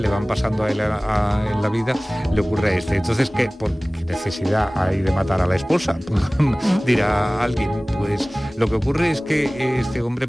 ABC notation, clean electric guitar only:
X:1
M:4/4
L:1/16
Q:1/4=96
K:E
V:1 name="Clean electric guitar"
[B,DA] z2 [B,DA] z4 z [B,DA] [B,DB] z2 [B,DA] z2 | [B,DG] z [B,DG] [B,DG] z [B,DG] z4 [B,DG] z2 [B,DG] [B,DG] z | [B,EG] z2 [B,EG] z4 z [B,EG] [B,EB] z2 [=D^EA] z2 | [A,CG] z [A,CG] [A,CG] z [A,CG] z3 [A,CG] z3 [A,CG] [A,CG] z |]